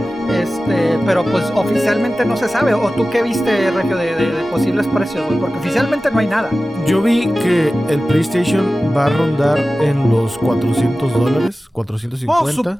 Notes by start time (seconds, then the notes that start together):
Already playing: A#3 D#4 F#4 G#4 A#4 C#5 D#5 F5 G#5 C#6
0.28 A#2 G#3 A#3 C#4 D#4 A#4
0.66 A#2 G#3 A#3 C#4 D#4
0.77 G#4
1.01 A#2 G#3 A#3 C#4 D#4
1.26 A#2 G#3 A#3 C#4 D#4 A#4
1.63 A#2 G#3 A#3 C#4 G#4
1.75 A#2 G#3 C4 C#4 G#4 C#5
1.99 F4 A#4
2.23 A#2 G#3 C4 C#4 F4
2.61 A#2 G#3 C4 C#4 F4
2.97 A#2 G#3 C4 C#4 F4
3.34 A#2 G#3 C4 C#4 F4
3.45 G#4
3.59 F4
3.83 A#2 G#3 C4 C#4 F4
4.18 A#2 G#3 C4 C#4 F4 A#4
4.32 F4
4.56 A#2 G#3 C4 C#4 F4
4.92 A#2 G#3 C4 C#4 F4
5.16 D#4
5.29 A#2 G#3 C4 C#4 D#4 F4
5.65 C#4
5.78 A#2 G#3 C4 C#4 F4
5.89 A#3 D#4 F#4 G#4 C#5
6.14 A#2 G#3 A#3 C#4 D#4
6.21 F5
6.51 A#2 G#3 A#3 C#4 D#4
6.87 A#2 G#3 A#3 C#4 D#4
7.24 A#2 G#3 A#3 C#4 D#4
7.36 G#4
7.49 F4
7.73 A#2 G#3 A#3 C#4 D#4
7.84 D#5
8.09 A#2 G#3 A#3 C#4 D#4 A#4
8.46 A#2 G#3 A#3 C#4 D#4
8.58 G#4
8.82 A#2 G#3 A#3 C#4 D#4
9.06 A#2 G#3 A#3 C#4 D#4 A#4
9.44 A#2 G#3 A#3 C#4 G#4
9.55 A#2 G#3 C4 C#4 G#4 C#5
9.79 F4 A#4 C#6
10.04 A#2 G#3 C4 C#4 F4
10.17 A#4
10.41 A#2 G#3 C4 C#4 F4
10.53 F4
10.77 A#2 G#3 C4 C#4 F4
11.15 A#2 G#3 C4 C#4 F4 A#4
11.26 G#4
11.39 F4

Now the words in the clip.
Este, pero pues oficialmente no se sabe. ¿O tú qué viste, Regio, de, de- de posibles precios, güey? Porque oficialmente no hay nada. Yo vi que el PlayStation va a rondar en los 400 dólares, ¡Oh, su 450.